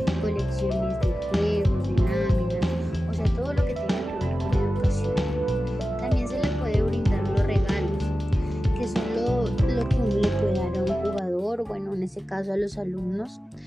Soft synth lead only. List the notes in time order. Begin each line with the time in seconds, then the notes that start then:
Already playing: C5
0.70 E5
1.01 D5
1.64 C5
1.74 D5
1.81 C5
4.52 B4
4.85 B4
5.79 E5
6.11 D5
6.74 G4
9.62 C5
9.93 C5
10.89 E5